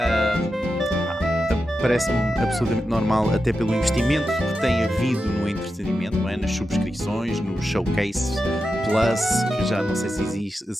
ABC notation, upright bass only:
X:1
M:4/4
L:1/8
Q:"Swing" 1/4=207
K:Am
V:1 name="Upright bass" clef=bass
D,,2 E,, z D,,2 F,,2 | E,,2 D,,2 C,,2 B,,,2 | A,,,2 G,,,2 C,,2 B,,,2 | A,,, z C,,2 E,,2 G,,2 |
F,,2 A,,2 E,,2 F,,2 | ^F,,2 E,,2 D,,2 G,,,2 | ^G,,, z A,,,2 B,,,2 G,,, z | C,,2 E,,2 G,,2 A,,2 |
B,,2 ^G,,2 ^F,,2 ^D,,2 |]